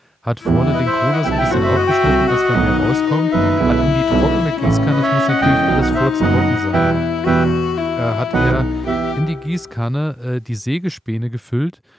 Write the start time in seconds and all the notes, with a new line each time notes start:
0.45 E2 E3 G3 B3 E4 G4
0.73 B4 D#5
0.86 C5 E5
1.12 D#5 F#5
1.24 B1 B2 E3 G3 B3 G4 E5 G5
1.32 A5
1.38 E5 G5
1.50 F#1 F#2 F#3 A3 C4 F#4 A4 C5 F#5
1.63 C5 E5
1.75 D#5 F#5
1.87 E5 G5
2.03 C2 C3 F#3 A3 C4 A4
2.28 D#5 F#5
2.54 B1 B2 D#3 F#3 B3 D#4 F#4
2.80 D#5 F#5
3.06 B4 D#5
3.31 F#1 F#2 D#3 F#3 B3 F#4 B4 E5
3.57 B1 B2 D3 G#3 B3 E4
4.11 B1 B2 D3 G#3 B3 E4
4.63 A1 A2 C#3 E3 A3 C#4 E4
4.90 B4 D#5
5.03 C#5 E5
5.29 D#5 F#5
5.42 E1 E2 C#3 E3 A3 E4 D#5 G5
5.68 B1 B2 D#3 F#3 B3 D#4 F#4
5.82 D#5 F#5
5.95 C5 E5
6.21 F#1 F#2 D#3 F#3 B3 F#4 D#5 F#5
6.73 E2 B2 E3 G3 E4 B4 E5 G5
7.24 E2 B2 E3 G3 F#4 B4 E5 G5
7.77 E4
8.33 B1 B2 D#3 F#3 D#4 B4 D#5 F#5
8.86 E2 B3 E4 G4 E5